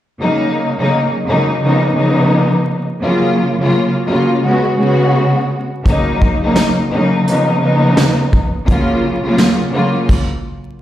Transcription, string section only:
0.19 C#3 F#3 A#3 D#4
0.77 C#3 F#3 A#3 D#4
1.26 C#3 F#3 A#3 D#4
1.62 C#3 F3 A#3 B3 D#4
1.95 C#3 F3 A#3 B3 D#4
3.02 C#3 F#3 A#3 F4
3.60 C#3 F#3 A#3 F4
4.07 C#3 F#3 A#3 F4
4.43 C#3 G#3 B3 F#4
4.77 C#3 G#3 B3 F#4
5.84 C#3 F#3 A#3 D#4
6.42 C#3 F#3 A#3 D#4
6.91 C#3 F#3 A#3 D#4
7.27 C#3 F3 A#3 B3 D#4
7.60 C#3 F3 A#3 B3 D#4
8.66 C#3 F#3 A#3 F4
9.25 C#3 F#3 A#3 F4
9.72 C#3 F#3 A#3 F4

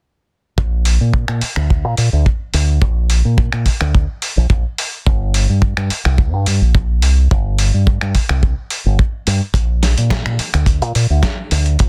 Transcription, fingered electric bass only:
0.58 A#1
1.01 A#2
1.28 A#2
1.42 muted fingered electric bass stroke
1.56 D2
1.85 A#2
1.98 A#2
2.13 D2
2.54 D2
2.82 A#1
3.25 A#2
3.53 A#2
3.81 D2
4.37 A#1
4.50 A#1
5.07 G1
5.49 G2
5.77 G2
5.91 muted fingered electric bass stroke
6.05 C2
6.34 G2
6.47 G2
6.61 A#1
7.03 C2
7.31 G1
7.74 G2
8.02 G2
8.15 muted fingered electric bass stroke
8.30 C2
8.86 G1
9.27 G2
9.54 A#1
9.98 A#2
10.26 A#2
10.39 muted fingered electric bass stroke
10.54 D2
10.82 A#2
10.95 A#2
11.10 D2
11.51 D2
11.80 A#1

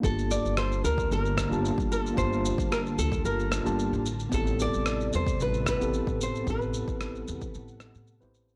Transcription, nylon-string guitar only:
0.04 A4
0.31 D5
0.58 C5
0.84 A#4
1.12 A#4
1.68 A4
1.92 A4
2.18 C5
2.72 A#4
2.99 A4
3.25 A#4
4.34 A4
4.62 D5
5.15 C5
5.42 B4
5.69 B4
6.23 C5
6.50 B4

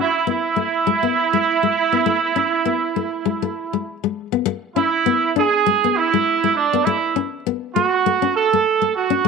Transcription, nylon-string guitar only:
Already playing: C#4
0.27 B3
0.56 A3
0.87 G#3
1.03 B3
1.33 G#3
1.63 G#3
1.92 B3
2.06 A3
2.36 C#4
2.65 B3
2.96 A3
3.25 G#3
3.42 A3
3.73 G#3
4.04 G#3
4.32 B3
4.46 muted nylon-string guitar stroke
4.76 C#4
5.06 B3
5.36 D4
5.66 G#3
5.84 B3
6.14 G#3
6.44 G#3
6.73 B3
6.87 A3
7.16 C#4
7.46 B3
7.76 A3
8.06 A3
8.22 C#4
8.53 A3
8.82 A3
9.10 C#4

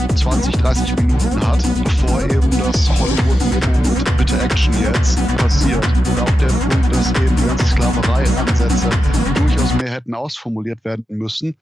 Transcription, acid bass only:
0.09 B1
0.21 D3
0.31 B3
0.43 D4
0.53 B2
0.65 B3
0.76 B3
0.87 B3
0.98 B1
1.09 D3
1.20 B3
1.31 D4
1.42 B2
1.53 B3
1.64 B3
1.75 B3
1.86 B1
1.97 D3
2.08 B3
2.20 D4
2.30 B2
2.42 B3
2.52 B3
2.64 B3
2.74 B1
2.86 D3
2.96 B3
3.08 D4
3.18 B2
3.30 B3
3.40 B3
3.52 B3
3.62 B1
3.74 D3
3.84 B3
3.96 D4
4.06 B2
4.18 B3
4.29 B3
4.40 B3
4.51 B1
4.62 D3
4.73 B3
4.84 D4
4.95 B2
5.06 B3
5.17 B3
5.29 B3
5.39 B1
5.51 D3
5.61 B3
5.73 D4
5.83 B2
5.95 B3
6.05 B3
6.17 B3
6.27 B1
6.39 D3
6.49 B3
6.61 D4
6.71 B2
6.83 B3
6.93 B3
7.05 B3
7.15 B1
7.27 D3
7.37 B3
7.49 D4
7.60 B2
7.71 B3
7.82 B3
7.93 B3
8.04 B1
8.15 D3
8.26 B3
8.37 D4
8.48 B2
8.59 B3
8.70 B3
8.81 B3
8.92 B1
9.03 D3
9.14 B3
9.25 D4
9.36 B2
9.48 B3
9.58 B3
9.70 B3

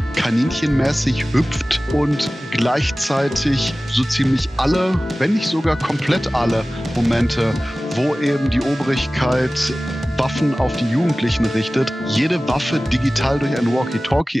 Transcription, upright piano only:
Already playing: D3 F3 A3 E4
0.46 D3 F3
0.51 A3 E5
1.87 C3 E3
1.92 A3 E4
3.30 C3 E3 A3 E4
4.71 C3 E3
4.75 A3 E4
6.11 C3 E3
6.15 A3 E4
7.53 D3 F3
7.57 A3 E5
8.96 D3 F3 A3 E4
10.35 D3 F3
10.40 A3 E4
11.99 D3 F3 A3 D4
12.49 D3 F3 A3 D4
12.68 D3 F3 A3 E4
13.18 C3 E3
13.22 A3 E4

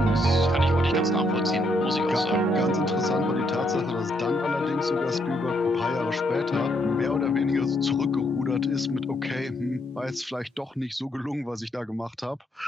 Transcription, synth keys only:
Already playing: A#3 D#4 F4 C#5 F5
0.06 F#5
0.24 G#5
0.92 G#3 D#4 F#4 A#4
2.32 G#3 D#4 F#4 A#4

